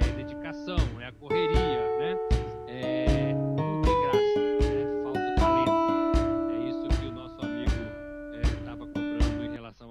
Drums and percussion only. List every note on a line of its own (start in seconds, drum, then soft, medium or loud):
0.01 kick medium
0.78 kick medium
1.54 kick medium
2.31 kick medium
3.07 kick medium
3.84 kick medium
4.61 kick medium
5.37 kick medium
6.14 kick medium
6.91 kick medium
7.67 kick medium
8.44 kick medium
9.20 kick medium